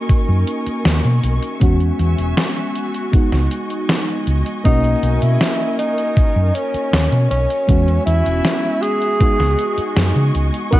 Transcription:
0.00 1.53 A#3 medium
0.00 1.53 C#4 medium
0.00 1.54 D#4 medium
0.00 1.54 F#4 loud
0.00 1.58 A#4 medium
0.00 1.57 D#5 medium
0.00 1.57 G#5 medium
0.00 9.16 C#6 medium
0.09 muted fingered electric bass stroke soft
0.09 kick loud
0.09 closed hi-hat medium
0.29 0.43 F#2 medium
0.47 closed hi-hat medium
0.66 muted fingered electric bass stroke soft
0.66 closed hi-hat soft
0.85 1.00 D#2 medium
0.85 snare loud
0.85 closed hi-hat medium
1.04 1.19 B2 medium
1.04 closed hi-hat soft
1.23 1.38 B1 medium
1.23 closed hi-hat medium
1.42 closed hi-hat soft
1.60 1.90 E2 medium
1.60 3.05 G#3 medium
1.60 3.05 B3 medium
1.60 3.06 C#4 medium
1.60 4.62 F#4 medium
1.60 3.06 F#4 medium
1.60 3.12 E5 medium
1.60 3.12 G#5 medium
1.60 kick loud
1.60 closed hi-hat medium
1.80 closed hi-hat soft
1.99 2.13 E2 medium
1.99 closed hi-hat medium
2.18 2.32 E1 medium
2.18 closed hi-hat soft
2.37 snare loud
2.37 closed hi-hat medium
2.56 closed hi-hat soft
2.76 closed hi-hat medium
2.94 closed hi-hat soft
3.12 4.57 G#3 medium
3.12 4.57 B3 medium
3.12 4.58 D#4 medium
3.12 4.58 F#4 medium
3.12 7.65 D#5 medium
3.12 7.65 G#5 medium
3.12 kick loud
3.12 closed hi-hat medium
3.32 3.46 C#2 medium
3.32 snare soft
3.51 closed hi-hat medium
3.70 closed hi-hat soft
3.89 snare loud
3.89 closed hi-hat medium
4.08 closed hi-hat soft
4.27 4.41 C#2 medium
4.27 closed hi-hat medium
4.46 closed hi-hat soft
4.64 4.94 B1 medium
4.64 7.61 A#3 medium
4.64 7.61 C#4 medium
4.64 5.23 D#4 loud
4.64 7.62 F#4 medium
4.64 7.66 A#4 medium
4.64 7.62 D#5 medium
4.64 kick loud
4.64 closed hi-hat medium
4.84 closed hi-hat soft
5.03 5.17 B1 loud
5.03 closed hi-hat medium
5.22 5.36 B2 medium
5.22 5.78 E4 medium
5.22 closed hi-hat soft
5.41 snare loud
5.41 closed hi-hat medium
5.79 6.56 D#4 medium
5.79 closed hi-hat medium
5.98 closed hi-hat soft
6.17 muted fingered electric bass stroke soft
6.17 kick loud
6.17 closed hi-hat medium
6.36 6.50 F#2 medium
6.55 7.30 C#4 medium
6.55 closed hi-hat medium
6.74 muted fingered electric bass stroke soft
6.74 closed hi-hat soft
6.93 7.07 D#2 medium
6.93 snare loud
6.93 closed hi-hat medium
7.12 7.26 B2 loud
7.12 closed hi-hat soft
7.30 7.45 B1 loud
7.30 8.03 C#4 medium
7.30 closed hi-hat medium
7.50 closed hi-hat soft
7.67 7.97 E2 medium
7.67 9.12 G#3 medium
7.67 9.13 B3 medium
7.67 9.13 C#4 medium
7.67 10.70 F#4 medium
7.67 9.14 F#4 medium
7.67 9.19 E5 medium
7.67 9.19 G#5 medium
7.67 kick loud
7.67 closed hi-hat medium
7.88 closed hi-hat soft
8.06 8.21 E2 loud
8.06 8.84 E4 loud
8.06 closed hi-hat medium
8.26 8.40 E1 medium
8.26 closed hi-hat soft
8.45 snare loud
8.45 closed hi-hat medium
8.82 10.34 G#4 loud
8.82 closed hi-hat medium
9.02 closed hi-hat soft
9.19 10.64 G#3 medium
9.19 10.65 B3 medium
9.19 10.65 D#4 medium
9.19 10.66 F#4 medium
9.19 10.79 D#5 medium
9.19 10.79 G#5 medium
9.19 10.79 C#6 medium
9.19 kick loud
9.19 closed hi-hat medium
9.40 9.54 C#2 loud
9.40 snare soft
9.59 closed hi-hat medium
9.78 muted fingered electric bass stroke soft
9.78 closed hi-hat soft
9.96 10.11 F#2 medium
9.96 snare loud
9.96 closed hi-hat medium
10.16 10.30 C#3 loud
10.16 closed hi-hat soft
10.35 10.49 C#2 loud
10.35 closed hi-hat medium
10.54 closed hi-hat soft
10.71 10.79 B1 medium
10.71 10.79 B3 loud
10.71 10.79 C#4 medium
10.71 10.79 D#4 medium
10.71 10.79 F#4 loud
10.71 10.79 A#4 medium
10.71 kick loud
10.71 closed hi-hat medium

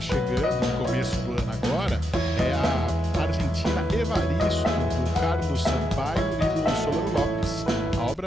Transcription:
0.00 0.13 E3 medium
0.00 0.14 A3 soft
0.00 0.12 C#4 medium
0.00 0.13 E4 medium
0.00 0.12 F#4 medium
0.00 0.14 G#4 medium
0.00 0.14 C#5 medium
0.00 0.13 D#5 medium
0.00 0.13 E5 medium
0.00 closed hi-hat medium
0.09 0.32 B1 medium
0.09 0.83 F#3 medium
0.09 0.83 B3 soft
0.09 0.83 C#4 medium
0.09 0.43 F#4 medium
0.09 0.45 B4 medium
0.09 kick medium
0.09 closed hi-hat medium
0.27 closed hi-hat soft
0.37 kick medium
0.37 closed hi-hat medium
0.43 0.85 F#4 medium
0.43 0.88 D#5 medium
0.50 0.60 B1 medium
0.50 closed hi-hat soft
0.62 0.83 B1 medium
0.62 snare loud
0.85 1.08 B1 medium
0.85 1.60 E4 medium
0.85 1.58 C#5 medium
0.85 closed hi-hat medium
1.02 snare soft
1.02 closed hi-hat soft
1.13 1.33 B1 medium
1.13 kick medium
1.13 closed hi-hat medium
1.38 1.58 B1 medium
1.38 kick medium
1.38 closed hi-hat medium
1.52 closed hi-hat soft
1.63 1.88 B1 medium
1.63 snare medium
1.88 2.09 D#2 medium
1.88 kick medium
1.88 closed hi-hat medium
2.02 closed hi-hat medium
2.13 2.34 E2 medium
2.13 2.38 E4 medium
2.13 2.39 C#5 medium
2.13 kick medium
2.13 crash medium
2.39 2.59 E2 medium
2.39 4.37 G#3 soft
2.39 4.37 B3 soft
2.39 3.15 E4 medium
2.39 2.63 F#4 medium
2.39 2.65 D#5 medium
2.39 kick medium
2.39 closed hi-hat medium
2.53 closed hi-hat soft
2.64 2.84 E2 medium
2.64 3.12 G#4 medium
2.64 3.16 E5 medium
2.64 snare loud
2.78 closed hi-hat soft
2.88 3.10 E2 medium
2.88 closed hi-hat medium
3.04 closed hi-hat soft
3.14 3.35 E2 medium
3.14 3.62 E4 medium
3.14 3.66 C#5 medium
3.14 kick medium
3.14 closed hi-hat medium
3.40 3.61 E2 medium
3.40 kick medium
3.40 closed hi-hat medium
3.54 closed hi-hat soft
3.64 3.86 D#2 medium
3.64 4.02 E4 medium
3.64 4.01 B4 medium
3.64 snare medium
3.90 4.11 D#2 medium
3.90 kick medium
3.90 closed hi-hat medium
4.04 closed hi-hat medium
4.14 4.36 E2 medium
4.14 4.39 E4 medium
4.14 4.41 C#5 medium
4.14 kick medium
4.14 closed hi-hat medium
4.40 4.61 E2 medium
4.40 6.13 G#3 soft
4.40 6.13 B3 soft
4.40 6.14 E4 medium
4.40 4.47 F#4 medium
4.40 4.45 D#5 medium
4.40 kick medium
4.40 closed hi-hat medium
4.55 closed hi-hat soft
4.65 4.86 E2 medium
4.65 5.13 G#4 medium
4.65 5.17 E5 medium
4.65 snare loud
4.80 closed hi-hat soft
4.90 5.11 E2 medium
4.90 closed hi-hat medium
5.05 snare soft
5.05 closed hi-hat soft
5.15 5.37 E2 medium
5.15 5.64 B4 medium
5.15 5.68 F#5 loud
5.15 kick medium
5.15 closed hi-hat medium
5.41 5.62 E2 medium
5.41 closed hi-hat medium
5.55 closed hi-hat soft
5.65 5.87 D#2 medium
5.65 6.04 G#4 medium
5.65 6.02 E5 medium
5.65 snare loud
5.81 closed hi-hat soft
5.91 6.12 G#1 medium
5.91 kick medium
5.91 closed hi-hat medium
6.06 closed hi-hat medium
6.16 6.37 A1 medium
6.16 6.41 E4 medium
6.16 6.42 C#5 loud
6.16 kick medium
6.16 closed hi-hat medium
6.31 closed hi-hat soft
6.41 6.63 A1 medium
6.41 6.66 F#4 medium
6.41 6.67 D#5 medium
6.41 kick medium
6.41 closed hi-hat medium
6.56 closed hi-hat medium
6.66 6.88 A1 loud
6.66 7.14 A4 medium
6.66 7.19 E5 medium
6.66 snare loud
6.82 closed hi-hat soft
6.91 7.13 A1 medium
6.91 7.27 A3 medium
6.91 7.27 C#4 soft
6.91 7.16 E4 medium
6.91 closed hi-hat medium
7.07 closed hi-hat medium
7.16 7.38 A1 medium
7.16 7.65 E4 medium
7.16 7.69 C#5 medium
7.16 kick medium
7.16 closed hi-hat medium
7.43 7.64 A1 medium
7.43 kick medium
7.43 closed hi-hat medium
7.57 closed hi-hat soft
7.66 7.89 G#1 medium
7.66 8.05 E4 medium
7.66 8.04 B4 medium
7.66 snare loud
7.93 8.14 G#1 medium
7.93 kick medium
7.93 closed hi-hat medium
8.08 closed hi-hat medium

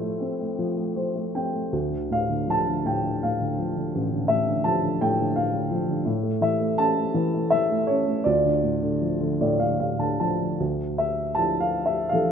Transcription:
0.00 1.70 A2 medium
0.00 0.57 F3 soft
0.00 0.40 A3 soft
0.00 1.33 A4 soft
0.00 0.95 C5 medium
0.20 1.33 C4 soft
0.40 0.75 A3 soft
0.59 0.95 F3 medium
0.77 1.14 A3 soft
0.96 1.71 F3 soft
0.96 1.32 C5 soft
1.15 1.52 A3 soft
1.35 1.72 C4 soft
1.35 1.71 G5 medium
1.53 1.72 A3 soft
1.72 3.90 D2 medium
1.90 2.28 D3 soft
2.10 2.83 A2 soft
2.10 2.51 F5 medium
2.29 2.65 D3 soft
2.47 3.57 F3 soft
2.47 2.88 A5 medium
2.67 3.02 D3 soft
2.85 3.21 A2 soft
2.85 3.24 G5 medium
3.03 3.40 D3 soft
3.23 4.27 A2 soft
3.23 3.90 F5 medium
3.41 3.75 D3 soft
3.58 4.63 F3 soft
3.76 4.11 D3 soft
3.95 6.03 A1 medium
4.12 4.45 D3 soft
4.28 4.99 A2 soft
4.28 4.62 E5 medium
4.46 4.81 D3 soft
4.64 5.69 F3 soft
4.64 4.98 A5 medium
4.82 5.18 D3 soft
5.01 5.35 A2 medium
5.01 5.38 G5 medium
5.19 5.52 D3 soft
5.36 6.04 A2 soft
5.36 6.02 F5 medium
5.53 5.87 D3 soft
5.71 6.05 F3 medium
5.88 6.06 D3 soft
6.05 8.21 A2 medium
6.23 6.58 A3 soft
6.41 7.13 E3 soft
6.41 6.80 E5 medium
6.60 6.96 A3 medium
6.78 7.88 C#4 soft
6.78 7.54 A5 medium
6.97 7.32 A3 soft
7.14 7.52 E3 medium
7.34 7.69 A3 soft
7.50 8.24 E3 soft
7.50 7.89 E5 medium
7.71 8.05 A3 soft
7.87 8.25 C#4 medium
7.87 8.26 C#5 medium
8.07 8.25 A3 soft
8.24 10.56 D2 medium
8.24 10.16 F4 soft
8.24 9.39 D5 medium
8.45 8.81 D3 soft
8.63 9.39 A2 soft
8.82 9.19 D3 medium
9.01 10.18 F3 soft
9.20 9.58 D3 medium
9.41 9.78 A2 medium
9.41 9.59 D5 medium
9.60 9.98 D3 soft
9.60 9.78 F5 medium
9.79 10.57 A2 soft
9.79 9.99 F5 medium
9.99 10.38 D3 soft
9.99 10.18 A5 medium
10.20 10.59 F3 medium
10.20 10.57 A5 medium
10.39 10.59 D3 soft
10.60 12.31 D2 medium
10.98 11.38 E5 medium
11.35 11.97 F3 soft
11.35 11.97 D4 soft
11.35 11.97 E4 soft
11.35 11.62 A5 medium
11.60 11.87 F5 medium
11.86 12.12 E5 medium
12.09 12.31 E3 soft
12.09 12.31 F3 soft
12.09 12.31 D4 soft
12.09 12.31 F5 medium
12.13 12.31 A4 medium

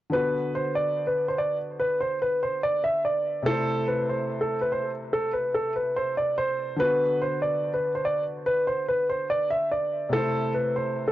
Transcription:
0.10 3.41 D3 medium
0.10 3.42 B3 medium
0.10 0.52 B4 medium
0.14 3.43 F#4 medium
0.14 3.44 B4 medium
0.55 0.73 C5 medium
0.75 1.05 D5 medium
1.07 1.25 B4 medium
1.28 1.37 C5 medium
1.38 1.56 D5 medium
1.80 1.98 B4 medium
2.01 2.18 C5 medium
2.22 2.40 B4 medium
2.43 2.60 C5 medium
2.63 2.81 D5 medium
2.84 3.02 E5 medium
3.05 3.44 D5 medium
3.43 6.74 C3 medium
3.43 6.75 A3 medium
3.43 3.85 A4 loud
3.47 6.76 E4 medium
3.47 6.77 C5 medium
3.88 4.06 B4 medium
4.09 4.39 C5 medium
4.41 4.59 A4 medium
4.61 4.70 B4 medium
4.72 4.90 C5 medium
5.13 5.31 A4 medium
5.33 5.51 B4 medium
5.54 5.72 A4 medium
5.76 5.94 B4 medium
5.96 6.14 C5 medium
6.17 6.35 D5 medium
6.38 6.77 C5 medium
6.76 10.07 D3 medium
6.76 10.09 B3 medium
6.76 7.19 B4 loud
6.81 10.10 F#4 medium
6.81 10.11 B4 medium
7.22 7.39 C5 medium
7.42 7.72 D5 medium
7.74 7.92 B4 medium
7.95 8.03 C5 medium
8.05 8.23 D5 medium
8.46 8.64 B4 medium
8.67 8.85 C5 medium
8.88 9.06 B4 medium
9.09 9.27 C5 medium
9.30 9.48 D5 medium
9.50 9.68 E5 medium
9.71 10.11 D5 medium
10.09 11.11 C3 medium
10.09 11.11 A3 medium
10.09 10.52 A4 loud
10.14 11.11 E4 medium
10.14 11.11 C5 medium
10.54 10.72 B4 medium
10.76 11.06 C5 medium
11.08 11.11 A4 medium

